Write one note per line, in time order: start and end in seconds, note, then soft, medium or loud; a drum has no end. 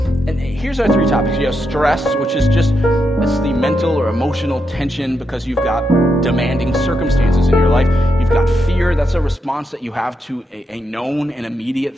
0.05 1.98 F1 medium
0.84 4.75 C3 soft
0.84 4.73 G3 soft
0.84 3.16 G#3 soft
0.89 4.76 D#4 soft
0.89 2.00 C#5 medium
2.02 2.77 C#5 medium
2.02 muted upright bass stroke soft
2.39 3.52 G#1 medium
2.84 3.55 A#4 medium
3.17 4.73 G#3 soft
3.17 4.74 D4 soft
3.55 4.69 F2 medium
3.62 4.72 C5 medium
4.73 6.25 A#1 medium
5.57 6.67 C#5 medium
5.90 9.37 C3 soft
5.90 9.34 F3 medium
5.90 9.37 A#3 soft
5.94 9.37 D4 medium
6.29 6.65 C2 medium
6.68 7.04 G#1 medium
6.75 7.45 C#5 medium
7.07 9.37 F1 medium
7.53 8.24 A4 medium
8.30 9.37 A#4 medium